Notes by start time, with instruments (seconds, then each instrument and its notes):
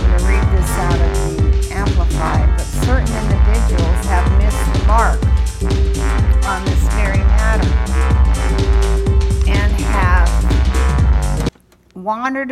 Already playing: fm bass A1
0.18 fm bass A#1, open hi-hat, shaker
0.33 horn section A#3 G4 A4, shaker
0.42 kick, shaker
0.57 fm bass G1, snare
0.66 fm bass G1, horn section A#3 G4 A4, open hi-hat, shaker
0.81 fm bass G1, kalimba G4, snare, shaker
0.90 fm bass G1, kalimba G4, kick, snare, open hi-hat, shaker
1.05 snare
1.14 kalimba G4, open hi-hat, shaker
1.29 kalimba G4, shaker
1.38 horn section A#3 G4 A4, kick, shaker
1.53 snare
1.62 open hi-hat, shaker
1.77 fm bass A1, shaker
1.86 kick, snare, shaker
2.01 snare
2.10 fm bass G1, kalimba D4, snare, open hi-hat, shaker
2.25 horn section A#3 G4 A4, kalimba D4, snare, shaker
2.34 fm bass G1, kick, shaker
2.58 open hi-hat, shaker
2.73 fm bass G1, snare, shaker
2.82 kick, snare, shaker
2.97 fm bass G1
3.06 fm bass G1, horn section A#3 G4 A4, open hi-hat, shaker
3.21 fm bass G1, snare, shaker
3.30 fm bass A1, horn section C4 G4 A4, kick, closed hi-hat, shaker
3.45 snare
3.54 open hi-hat, shaker
3.69 fm bass A#1, kalimba A4, snare, closed hi-hat, shaker
3.78 fm bass A#1, kalimba A4, kick, snare, closed hi-hat, shaker
4.02 fm bass C2, open hi-hat, shaker
4.17 horn section C4 G4 A4, closed hi-hat, shaker
4.26 kick, closed hi-hat, shaker
4.41 fm bass A1, snare, closed hi-hat
4.50 fm bass A1, horn section C4 G4 A4, open hi-hat, shaker
4.65 fm bass A1, snare, closed hi-hat, shaker
4.74 fm bass A1, kick, snare, closed hi-hat, open hi-hat, shaker
4.89 snare, closed hi-hat
4.98 kalimba A4, open hi-hat, shaker
5.12 kalimba A4, closed hi-hat, shaker
5.22 horn section C4 G4 A4, kick, closed hi-hat, shaker
5.37 snare, closed hi-hat
5.46 open hi-hat, shaker
5.61 fm bass A#1, kalimba G4, closed hi-hat, shaker
5.70 kick, snare, closed hi-hat, shaker
5.85 snare, closed hi-hat
5.94 fm bass A1, snare, open hi-hat, shaker
6.09 horn section C4 G4 A4, snare, closed hi-hat, shaker
6.18 fm bass A1, kick, closed hi-hat, shaker
6.33 closed hi-hat
6.42 horn section C4 G4 A4, open hi-hat, shaker
6.57 snare, closed hi-hat, shaker
6.66 kick, snare, closed hi-hat, shaker
6.81 fm bass A1, closed hi-hat
6.90 open hi-hat, shaker
7.05 fm bass A1, snare, closed hi-hat, shaker
7.14 fm bass A1, horn section C4 G4 A4, kick, closed hi-hat, shaker
7.29 snare
7.38 open hi-hat, shaker
7.53 fm bass A#1, kalimba A4, snare, closed hi-hat, shaker
7.62 fm bass A#1, kalimba A4, kick, snare, closed hi-hat, shaker
7.86 fm bass C2, open hi-hat, shaker
8.01 horn section C4 G4 A4, closed hi-hat, shaker
8.10 kick, closed hi-hat, shaker
8.25 fm bass A1, snare, closed hi-hat
8.34 fm bass A1, horn section C4 G4 A4, open hi-hat, shaker
8.49 fm bass A1, kalimba G4, snare, closed hi-hat, shaker
8.58 fm bass A1, kalimba G4, kick, snare, closed hi-hat, open hi-hat, shaker
8.73 snare, closed hi-hat
8.82 kalimba G4, snare, open hi-hat, shaker
8.97 kalimba G4, closed hi-hat, shaker
9.06 horn section C4 G4 A4, kick, closed hi-hat, shaker
9.21 snare, closed hi-hat, shaker
9.30 kick, open hi-hat, shaker
9.44 fm bass A#1, closed hi-hat, shaker
9.54 kick, snare, closed hi-hat, shaker
9.69 snare, closed hi-hat
9.78 fm bass A1, kalimba D4, snare, open hi-hat, shaker
9.92 horn section C4 G4 A4, kalimba D4, snare, closed hi-hat, shaker
10.02 fm bass A1, kick, closed hi-hat, shaker
10.17 snare, closed hi-hat
10.26 snare, open hi-hat, shaker
10.41 fm bass A#1, closed hi-hat, shaker
10.50 kick, snare, closed hi-hat, shaker
10.65 fm bass C2, snare, closed hi-hat, shaker
10.74 horn section C4 G4 A4, snare, open hi-hat, shaker
10.89 closed hi-hat, mid tom, shaker
10.98 fm bass G1, analog synth pad G3 A#3 D4 A4, horn section A#3 G4 A4, kick, closed hi-hat, shaker
11.13 snare
11.22 open hi-hat, shaker
11.37 fm bass A1, kalimba A#4, snare, closed hi-hat, shaker